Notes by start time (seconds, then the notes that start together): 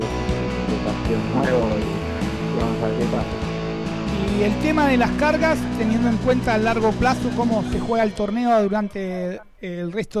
Already playing: B2 F#3 B3 B4
0.09 B1 B2 F#3 B3, crash
0.29 B1, kick, snare
0.48 B1 B2 F#3 B3, snare
0.67 B1 B2 F#3 B3, snare
0.85 B1, snare
1.05 A1 A2 E3 A3, kick, open hi-hat
1.24 A1
1.43 A1 A2 E3 A3, snare, open hi-hat
1.62 A1 A2 E3 A3, kick
1.72 kick
1.81 A1 A2 E3 A3, kick, open hi-hat
2.01 E2
2.21 C#2 A2 E3 A3, snare, open hi-hat
2.40 A1 A2 E3 A3
2.60 A1 A2 E3 A3, kick, open hi-hat
2.81 A1
3.00 A1 A2 E3 A3, snare, open hi-hat
3.21 A2 E3 A3, kick
3.31 kick
3.42 A1 A2 E3 A3, kick, snare
3.85 A1 A2 E3 A3, snare
4.06 C#2 A2 E3 A3, snare
4.27 B1 B2 F#3 B3, kick, crash
4.51 snare
4.61 snare
4.70 snare
4.80 snare
4.90 snare
5.01 snare
5.11 snare
5.21 snare
5.30 snare
5.40 snare
5.50 snare
5.60 snare
5.71 snare
5.81 snare
5.90 snare
6.00 snare
6.10 snare
6.20 snare
6.30 snare
6.41 snare
6.51 snare
6.61 snare
6.71 snare
6.80 snare
6.90 snare
7.01 snare
7.10 snare
7.21 snare
7.30 snare
7.41 snare
7.51 snare
7.72 kick, crash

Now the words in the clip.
es un desafío nuevo y, vamos a ver qué pasa. Y el tema de las cargas, teniendo en cuenta a largo plazo cómo se juega el torneo durante el resto